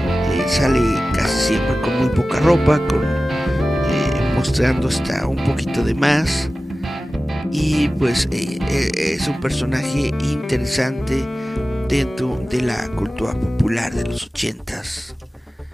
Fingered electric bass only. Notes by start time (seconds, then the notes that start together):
0.06 F1
0.53 E1
0.66 F1
1.11 E1
1.24 A1
1.55 G1
2.43 D2
2.88 C2
3.03 D2
3.47 C2
3.60 D2
3.77 C2
4.05 B1
4.18 A1
4.48 C2
4.78 D2
5.23 C2
5.37 D2
5.81 C2
6.24 C2
7.14 D2
7.60 C2
7.73 D2
8.18 C2
8.62 C2
9.50 D2
9.96 C2
10.09 D2
10.54 C2
10.98 C2
11.56 B1
12.32 B1
12.77 muted fingered electric bass stroke
12.93 A1
13.35 B1
13.95 A#1